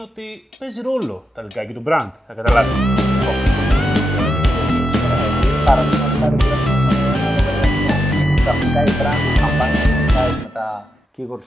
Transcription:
0.53 closed hi-hat
1.02 closed hi-hat
1.51 closed hi-hat
2.00 closed hi-hat
2.47 picked electric bass C2, distorted electric guitar C3 G3 C4, kick, closed hi-hat
2.52 lead electric guitar D5
2.72 picked electric bass C2, distorted electric guitar C3 G3, lead electric guitar E5, closed hi-hat
2.96 picked electric bass C2, distorted electric guitar C3 G3, snare, closed hi-hat, tambourine
3.20 picked electric bass C2, distorted electric guitar C3 G3 C4, lead electric guitar G5, closed hi-hat
3.45 picked electric bass G1, distorted electric guitar G2 D3 G3, kick, closed hi-hat
3.70 picked electric bass G1, distorted electric guitar G2 D3 G3, lead electric guitar F#5, kick, closed hi-hat
3.95 picked electric bass G1, distorted electric guitar G2 D3, snare, closed hi-hat, tambourine
4.19 picked electric bass D#2, distorted electric guitar G2 D3, lead electric guitar E5, closed hi-hat
4.43 picked electric bass E1, distorted electric guitar E2 B2 E3, kick, closed hi-hat
4.68 picked electric bass E1, distorted electric guitar E2 B2, lead electric guitar E5, closed hi-hat
4.93 picked electric bass E1, distorted electric guitar E2 B2, snare, closed hi-hat, tambourine
5.17 picked electric bass E1, distorted electric guitar E2 B2 E3, closed hi-hat
5.42 picked electric bass D2, distorted electric guitar D3 A3 D4, kick, closed hi-hat
5.66 picked electric bass D2, distorted electric guitar D3 A3 D4, kick, closed hi-hat
5.91 picked electric bass D2, distorted electric guitar D3 A3, snare, closed hi-hat, tambourine
6.15 picked electric bass B1, distorted electric guitar D3 A3, closed hi-hat
6.39 picked electric bass C2, distorted electric guitar C3 G3 C4, lead electric guitar D5, kick, closed hi-hat
6.64 picked electric bass C2, distorted electric guitar C3 G3, lead electric guitar E5, closed hi-hat
6.88 picked electric bass C2, distorted electric guitar C3 G3, snare, closed hi-hat, tambourine
7.13 picked electric bass A1, distorted electric guitar C3 G3 C4, lead electric guitar G5, closed hi-hat
7.38 picked electric bass G1, distorted electric guitar G2 D3 G3, kick, closed hi-hat
7.63 picked electric bass G1, distorted electric guitar G2 D3 G3, lead electric guitar B5, kick, closed hi-hat
7.88 picked electric bass G1, distorted electric guitar G2 D3, lead electric guitar A5, snare, closed hi-hat, tambourine
8.12 picked electric bass F#1, distorted electric guitar G2 D3, lead electric guitar B5, closed hi-hat
8.38 picked electric bass E1, distorted electric guitar E2 B2 E3, kick, closed hi-hat
8.62 picked electric bass E1, distorted electric guitar E2 B2, lead electric guitar G5, closed hi-hat
8.87 picked electric bass E1, distorted electric guitar E2 B2, snare, closed hi-hat, tambourine
9.11 picked electric bass E1, distorted electric guitar E2 B2 E3, lead electric guitar B5, closed hi-hat
9.36 picked electric bass D2, distorted electric guitar D3 A3 D4, lead electric guitar A5, kick, high tom
9.49 high tom
9.60 picked electric bass D2, distorted electric guitar D3 A3 D4
9.74 snare
9.85 picked electric bass D2, distorted electric guitar D3 A3, kick
10.09 picked electric bass E1, distorted electric guitar E2 B2 E3, lead electric guitar E5, kick, crash

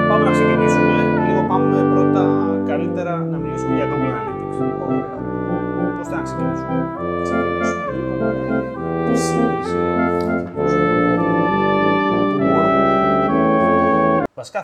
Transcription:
Already playing: bass trombone F2, trombone D3, french horn A3, trumpet D4 D5
0.25 trumpet C5
0.57 trumpet B4
1.18 trumpet A4
1.47 bass trombone G2, trombone D3, french horn B3, trumpet D4 G4
2.43 trombone G3
2.74 trombone F3
3.06 trombone E3
3.35 bass trombone C2, trumpet A4
3.67 trombone C3, french horn C4, trumpet E5
3.98 trombone C3, french horn C4, trumpet E5
4.27 bass trombone G1, trumpet G4
4.58 trombone C3, french horn C4, trumpet E5
4.87 trombone C3, french horn C4, trumpet E5
5.17 bass trombone B1, trumpet D4
5.47 trombone F3, french horn D4, trumpet G5
5.77 trombone F3, french horn D4, trumpet G5
6.05 bass trombone C2, trumpet E4
6.36 trombone E3, french horn C4, trumpet G5
6.68 trombone E3, french horn C4, trumpet G5
6.97 bass trombone F2, trumpet D5
7.30 trombone A3, french horn C4, trumpet F5
7.59 trombone A3, french horn C4, trumpet F5
7.89 bass trombone C2, trumpet C5
8.18 trombone A3, french horn C4, trumpet F5
8.47 trombone A3, french horn C4, trumpet F5
8.77 bass trombone E2, trumpet G4
9.06 trombone A#3, french horn C4, trumpet G5
9.35 trombone A#3, french horn C4, trumpet G5
9.65 bass trombone F2, trumpet A4
9.95 trombone A3, french horn C4, trumpet F5
10.25 trombone A3, french horn C4, trumpet F5
10.54 bass trombone D2, trombone F3, french horn D4, trumpet A4 A5
10.88 bass trombone A#1
11.18 bass trombone A1, trumpet D5
11.49 bass trombone G1, trombone G3, french horn D4
11.80 bass trombone A1
12.09 bass trombone A#1
12.40 bass trombone A1, french horn C#4, trumpet E5 G5
12.70 bass trombone C#2
13.00 bass trombone D2
13.29 bass trombone E2, trombone A3, french horn C#4, trumpet C#5
13.60 bass trombone F2
13.90 bass trombone E2
14.20 bass trombone D2, trombone A3, french horn D4, trumpet F4 F5

